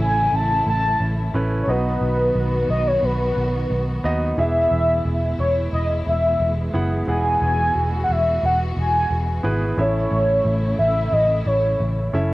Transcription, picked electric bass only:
0.00 0.27 A1 medium
0.33 0.61 A1 medium
0.67 0.94 A1 medium
1.00 1.28 A1 medium
1.34 1.62 A1 medium
1.68 1.95 B1 medium
2.01 2.29 B1 medium
2.35 2.63 B1 medium
2.69 2.97 B1 medium
3.03 3.31 B1 medium
3.37 3.64 B1 medium
3.70 3.98 B1 medium
4.04 4.32 D#2 medium
4.38 4.65 E1 medium
4.71 4.99 E1 medium
5.05 5.33 E1 medium
5.39 5.67 E1 medium
5.73 6.01 E1 medium
6.07 6.34 E1 medium
6.40 6.68 E1 medium
6.74 7.02 F#1 medium
7.08 7.35 E1 medium
7.42 7.69 E1 medium
7.75 8.03 E1 medium
8.09 8.37 E1 medium
8.43 8.71 E1 medium
8.76 9.04 E1 medium
9.10 9.38 E1 medium
9.44 9.72 G#1 medium
9.78 10.05 A1 medium
10.11 10.39 A1 medium
10.45 10.73 A1 medium
10.79 11.07 A1 medium
11.13 11.40 A1 loud
11.46 11.74 A1 medium
11.80 12.08 A1 medium
12.14 12.33 F#1 medium

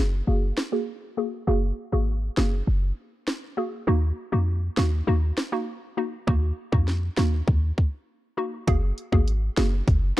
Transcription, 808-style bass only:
0.00 0.22 F#1 medium
0.28 0.52 F#1 loud
1.48 1.72 F#1 loud
1.93 2.30 G#1 medium
2.37 2.62 F#1 medium
2.67 2.92 F#1 loud
3.87 4.12 D#2 loud
4.33 4.70 F2 medium
4.78 5.02 D#2 medium
5.07 5.32 D#2 loud
6.28 6.52 D#2 loud
6.72 7.10 F2 medium
7.18 7.42 D#2 medium
7.48 7.72 D#2 loud
8.68 8.93 F#1 loud
9.12 9.50 G#1 medium
9.58 9.83 F#1 medium
9.88 10.12 F#1 loud

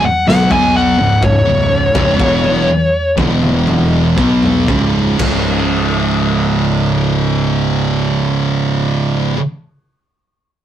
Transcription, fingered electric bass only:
0.04 muted fingered electric bass stroke soft
0.28 0.49 B1 medium
0.51 0.95 B1 medium
0.98 1.43 C#1 medium
1.47 1.92 C#1 medium
1.95 2.18 C#1 medium
2.20 2.65 E1 loud
3.18 4.14 E1 loud
4.18 4.65 B1 medium
4.68 5.16 C#1 medium
5.20 9.32 C#1 medium

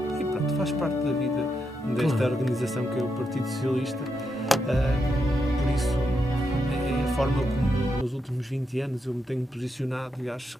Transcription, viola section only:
0.03 0.40 A4 soft
0.03 0.40 F#5 soft
0.39 0.73 F#4 soft
0.39 0.73 D5 soft
0.76 1.12 A4 soft
0.76 1.12 F#5 soft
1.12 1.48 F#4 soft
1.12 1.48 D5 soft
1.48 1.84 A4 soft
1.48 1.84 F#5 soft
1.84 2.18 C#5 soft
1.84 2.18 E5 soft
2.21 2.57 A4 soft
2.21 2.56 C#5 soft
2.57 2.92 C#5 soft
2.57 2.93 E5 soft
2.93 3.29 A4 soft
2.93 3.28 C#5 soft
3.29 3.63 C#5 soft
3.29 3.63 E5 soft
3.65 4.01 A4 soft
3.65 4.00 C#5 soft
4.01 4.36 C#5 soft
4.01 4.37 E5 soft
4.37 4.74 A4 soft
4.37 4.74 C#5 soft
4.73 5.07 B4 soft
4.73 5.07 D5 soft
5.10 5.46 D4 soft
5.10 5.45 B4 soft
5.46 5.81 B4 soft
5.46 5.82 D5 soft
5.82 6.18 D4 soft
5.82 6.18 B4 soft
6.19 6.52 B4 soft
6.19 6.52 F#5 soft
6.54 6.89 B4 soft
6.54 6.90 F#5 soft
6.90 7.25 B4 soft
6.90 7.26 D5 soft
7.26 7.62 D4 soft
7.26 7.62 B4 soft
7.63 7.96 G4 medium
7.63 7.96 B4 medium

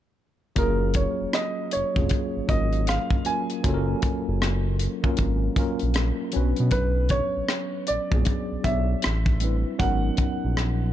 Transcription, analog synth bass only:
0.57 1.06 F#1 medium
1.21 1.27 F1 soft
1.75 1.84 F1 soft
1.97 2.08 F1 medium
2.36 2.42 G#1 soft
2.50 2.98 G#1 medium
3.65 3.95 F#1 loud
4.28 4.88 F#1 medium
5.20 5.49 G#1 medium
5.83 6.12 A#1 medium
6.36 6.53 B1 medium
6.60 6.70 B2 medium
6.73 7.21 B1 medium
7.37 7.42 A#1 soft
7.90 7.99 A#1 soft
8.13 8.24 A#1 medium
8.52 8.57 B1 soft
8.66 8.95 B1 medium
9.06 9.65 A1 medium
9.81 10.10 G#1 medium
10.45 10.92 A#1 medium

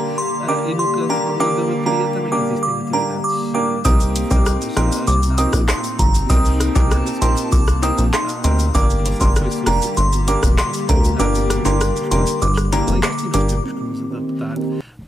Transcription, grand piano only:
0.00 0.15 A#3 medium
0.00 0.15 D4 medium
0.00 0.15 G4 medium
0.00 0.15 A#4 medium
0.48 0.67 A#3 medium
0.48 0.67 D4 medium
0.48 0.68 G4 medium
0.48 0.68 A#4 medium
1.09 1.29 A#3 medium
1.09 1.29 D4 medium
1.09 1.29 G4 medium
1.09 1.29 A#4 medium
1.40 1.82 A#3 loud
1.40 1.82 D4 medium
1.40 1.82 G4 medium
1.40 1.82 A#4 loud
1.86 2.28 A#3 medium
1.86 2.28 D4 medium
1.86 2.28 G4 medium
1.86 2.28 A#4 medium
2.32 2.60 A#3 medium
2.32 2.60 D4 medium
2.32 2.60 G4 medium
2.32 2.60 A#4 medium
2.93 3.12 A#3 medium
2.93 3.12 D4 medium
2.93 3.12 G4 medium
2.93 3.12 A#4 medium
3.54 3.73 A#3 medium
3.54 3.73 D4 medium
3.54 3.74 G4 medium
3.54 3.74 A#4 medium
3.85 4.27 C4 medium
3.85 4.27 D#4 medium
3.85 4.27 G4 medium
3.85 4.27 A#4 loud
4.30 4.73 C4 medium
4.30 4.73 D#4 medium
4.30 4.73 G4 medium
4.30 4.73 A#4 medium
4.76 5.05 C4 medium
4.76 5.05 D#4 medium
4.76 5.05 G4 medium
4.76 5.05 A#4 medium
5.38 5.57 C4 medium
5.38 5.57 D#4 medium
5.38 5.57 G4 medium
5.38 5.57 A#4 medium
6.30 6.72 C4 loud
6.30 6.72 D#4 medium
6.30 6.72 G4 medium
6.30 6.72 A#4 loud
6.76 7.18 C4 medium
6.76 7.18 D#4 medium
6.76 7.18 G4 medium
6.76 7.18 A#4 medium
7.21 7.50 C4 medium
7.21 7.50 D#4 medium
7.21 7.50 G4 medium
7.21 7.50 A#4 medium
7.83 8.02 C4 medium
7.83 8.02 D#4 medium
7.83 8.02 G4 medium
7.83 8.02 A#4 medium
8.44 8.63 C4 medium
8.44 8.63 D#4 medium
8.44 8.63 G4 medium
8.44 8.64 A#4 medium
8.75 9.17 A#3 loud
8.75 9.17 D4 medium
8.75 9.17 G4 medium
8.75 9.17 A#4 loud
9.21 9.63 A#3 medium
9.21 9.63 D4 medium
9.21 9.63 G4 medium
9.21 9.63 A#4 medium
9.67 9.95 A#3 medium
9.67 9.95 D4 medium
9.67 9.95 G4 medium
9.67 9.95 A#4 medium
10.28 10.47 A#3 medium
10.28 10.47 D4 medium
10.28 10.47 G4 medium
10.28 10.47 A#4 medium
10.89 11.08 A#3 medium
10.89 11.08 D4 medium
10.89 11.08 G4 medium
10.89 11.08 A#4 medium
11.19 11.62 A#3 medium
11.19 11.62 D4 medium
11.19 11.62 G4 medium
11.19 11.62 A#4 loud
11.65 12.08 A#3 medium
11.65 12.08 D4 medium
11.65 12.08 G4 medium
11.65 12.08 A#4 medium
12.11 12.39 A#3 medium
12.11 12.40 D4 medium
12.11 12.40 G4 medium
12.11 12.40 A#4 medium
12.72 12.92 A#3 medium
12.72 12.92 D4 medium
12.72 12.92 G4 medium
12.72 12.92 A#4 medium
13.34 13.53 A#3 medium
13.34 13.53 D4 medium
13.34 13.53 G4 medium
13.34 13.53 A#4 medium
13.64 14.07 C4 medium
13.64 14.07 D#4 medium
13.64 14.07 G4 medium
13.64 14.07 A#4 loud
14.10 14.53 C4 medium
14.10 14.53 D#4 medium
14.10 14.53 G4 medium
14.10 14.53 A#4 medium
14.56 14.81 C4 medium
14.56 14.81 D#4 medium
14.56 14.81 G4 medium
14.56 14.81 A#4 medium

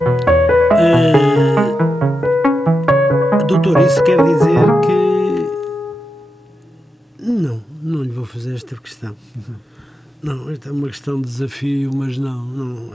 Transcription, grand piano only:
0.00 0.23 B4 medium
0.27 0.44 C#5 medium
0.49 0.65 B4 medium
0.71 1.12 E5 medium
1.14 1.30 G#4 loud
1.36 2.19 A#4 medium
2.23 2.84 B4 medium
2.88 3.04 C#5 loud
3.10 3.71 B4 medium
3.75 3.91 C#5 medium
3.97 4.13 B4 medium
4.18 4.35 A#4 medium
4.40 4.57 G#4 medium
4.62 5.88 G#4 medium

